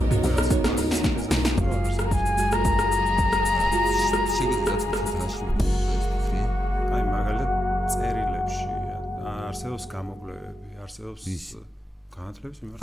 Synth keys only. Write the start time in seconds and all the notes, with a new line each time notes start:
Already playing: B3 D#4 F#4 A#4 C#5 D#5
0.10 B3 D#4 F#4 A#4 C#5
0.50 B3 D#4 F#4 A#4 C#5
0.92 F#5
1.19 G#5
1.31 A#5
1.45 F#5
1.57 G#3 F4 F#4 A#4
2.37 G#3 F4 F#4 G#4
2.51 G#3 F4 F#4 A4
2.60 A#4
3.71 G#3 F4 F#4 G#4
4.12 G#3 F4 F#4 G#4
4.39 G#3 F4 F#4 G4
4.48 G#4
5.07 A#5
5.34 F#5
5.55 G#3 G#4
5.62 F#4 A#4